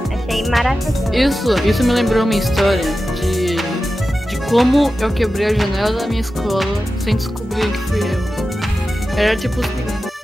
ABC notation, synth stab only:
X:1
M:4/4
L:1/16
Q:"Swing 16ths" 1/4=119
K:Bbm
V:1 name="Synth stab"
z2 [B,EFGd] z2 [B,EFGd] z2 [B,EFGd] z3 [B,EFGe] z2 [B,EFGd] | z2 [B,EFGd] z2 [B,EFGd] z2 [B,EFGd] z4 [B,EFGd]3 | z2 [B,DFAc] z2 [B,DFAc] z2 [B,DFAc] z3 [B,DFAd] z2 [B,DFAc] | z2 [B,DFAc] z2 [B,DFAc] z2 [B,DFAc] z3 [B,DFAd] z2 [B,DFAc] |
z2 [B,EGAc] z2 [B,EGAc] z2 [B,EGAc] z3 [B,EGAe] z2 [B,EGAc] |]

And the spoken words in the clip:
Achei maravilhoso. Isso, isso me lembrou uma história de, de como eu quebrei a janela da minha escola sem descobrir que fui eu. Era tipo o seguinte.